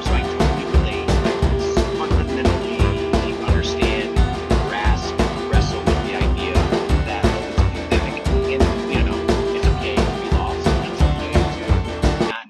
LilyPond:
<<
  \new Staff \with { instrumentName = "Steel-string acoustic guitar" } { \time 4/4 \key g \mixolydian \tempo 4 = 176 <g, d f b f' g'>8 <f b f' g'>8 <g, d f b f' g'>8 <f b f' g'>8 <f b f' g'>8 <f b f' g'>8 <g, d f b f' g'>8 <f b f' g'>8 | <c g bes e' g'>8 <bes e' g'>8 <c g bes e' g'>8 <bes e' g'>8 <g bes e' g'>8 <bes e' g'>8 <c g bes e' g'>8 <bes e' g'>8 | <c g bes e' g'>8 <bes e' g'>8 <c g bes e' g'>8 <bes e' g'>8 <g bes e' g'>8 <bes e' g'>8 <c g bes e' g'>8 <bes e' g'>8 | <g, d f b f' g'>8 <f b f' g'>8 <g, d f b f' g'>8 <f b f' g'>8 <f b f' g'>8 <f b f' g'>8 <g, d f b f' g'>8 <f b f' g'>8 |
<g, d f b f' g'>8 <f b f' g'>8 <g, d f b f' g'>8 <f b f' g'>8 <f b f' g'>8 <f b f' g'>8 <g, d f b f' g'>8 <f b f' g'>8 | <d fis c' d' a'>8 <c' d' a'>8 <d fis c' d' a'>8 <c' d' a'>8 <fis c' d' a'>8 <c' d' a'>8 <d fis c' d' a'>8 <c' d' a'>8 | <c g bes e' g'>8 <bes e' g'>8 <c g bes e' g'>8 <bes e' g'>8 <g bes e' g'>8 <bes e' g'>8 <c g bes e' g'>8 <bes e' g'>8 | <g, d f b f' g'>8 <f b f' g'>8 <g, d f b f' g'>8 <f b f' g'>8 <f b f' g'>8 <f b f' g'>8 <g, d f b f' g'>8 <f b f' g'>8 |
<d fis c' d' a'>8 <c' d' a'>8 <d fis c' d' a'>8 <c' d' a'>8 <fis c' d' a'>8 <c' d' a'>8 <d fis c' d' a'>8 <c' d' a'>8 | }
  \new Staff \with { instrumentName = "Upright bass" } { \clef bass \time 4/4 \key g \mixolydian b,,8 r8 c,8 r8 d,8 r8 b,,8 r8 | c,8 r8 d,8 r8 e,8 r8 f,8 r8 | g,8 r8 f,8 r8 e,8 r8 c,8 r8 | g,,8 r8 a,,8 r8 g,,8 r8 fis,,8 r8 |
g,,8 r8 d,8 r8 b,,8 r8 e,8 r8 | d,8 r8 a,8 r8 fis,8 r8 d,8 r8 | c,8 r8 e,8 r8 c,8 r8 a,,8 r8 | g,,8 r8 a,,8 r8 b,,8 r8 c,8 r8 |
d,8 r8 e,8 r8 fis,8 r8 d,8 r8 | }
  \new DrumStaff \with { instrumentName = "Drums" } \drummode { \time 4/4 <bd sn>8 sn8 <hhp bd sn>8 sn16 sn16 <bd sn>8 sn8 <hhp bd sn>8 sn8 | <bd sn>8 sn8 <hhp bd sn>8 sn16 sn16 <bd sn>8 sn8 <hhp bd sn>8 sn16 sn16 | <bd sn>8 sn8 <hhp bd sn>8 sn16 sn16 <bd sn>8 sn8 <hhp bd sn>8 sn8 | <bd sn>8 sn8 <hhp bd sn>8 sn16 sn16 <bd sn>8 sn8 <hhp bd sn>8 sn8 |
<bd sn>8 sn8 <hhp bd sn>8 sn16 sn16 <bd sn>8 sn8 <hhp bd sn>8 sn8 | <bd sn>8 sn8 <hhp bd sn>8 sn16 sn16 <bd sn>8 sn8 <hhp bd sn>8 sn8 | <bd sn>8 sn8 <hhp bd sn>8 sn16 sn16 <bd sn>8 sn8 <hhp bd sn>8 sn16 sn16 | <bd sn>8 sn8 <hhp bd sn>8 sn16 sn16 <bd sn>8 sn8 <hhp bd sn>8 sn16 sn16 |
<bd sn>8 sn8 <hhp bd sn>8 sn16 sn16 <bd sn>8 sn8 <hhp bd sn>8 sn8 | }
>>